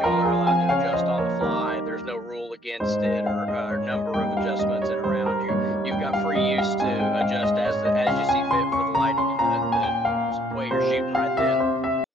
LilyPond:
<<
  \new Staff \with { instrumentName = "Grand piano" } { \time 6/8 \key aes \major \tempo 4. = 90 << { <f' bes'>8 <f' aes'>8 <f'' aes''>8 <des'' f''>8 <c'' ees''>8 <bes' des''>8 | <g' bes'>4. r4. | c''4 f''8 ees''8 des''8 ees''8 | g''8 f''8 ees''8 des''8 c''8 bes'8 |
des''4 g''8 f''8 ees''8 f''8 | aes''8 g''8 f''8 ees''8 des''8 ees''8 | \key bes \dorian f''8 aes''8 c'''8 des'''8 bes''8 c'''8 | bes''8. aes''16 g''8 f''4 r8 |
c''4 f''8 e''8 c''8 e''8 | } \\ { r2. | r2. | <aes ees'>2. | <bes ees'>2. |
<bes ees'>2. | <c' ees'>2. | <des' f'>2. | <des' f'>2. |
<c' f'>4. <c' g'>4. | } >> }
  \new Staff \with { instrumentName = "Grand piano" } { \clef bass \time 6/8 \key aes \major f8 f8 <f c'>8 des8 f8 <f bes>8 | <ees g bes>4. r4. | aes,8 aes8 aes,8 aes8 aes,8 aes8 | g,8 g8 g,8 g8 g,8 g8 |
g,8 g8 g,8 g8 g,8 g8 | aes,8 aes8 aes,8 aes8 aes,8 aes8 | \key bes \dorian des8 des'8 des8 des'8 des8 des'8 | bes,8 bes8 bes,8 bes8 bes,8 bes8 |
c8 c'8 c8 c8 c'8 c8 | }
>>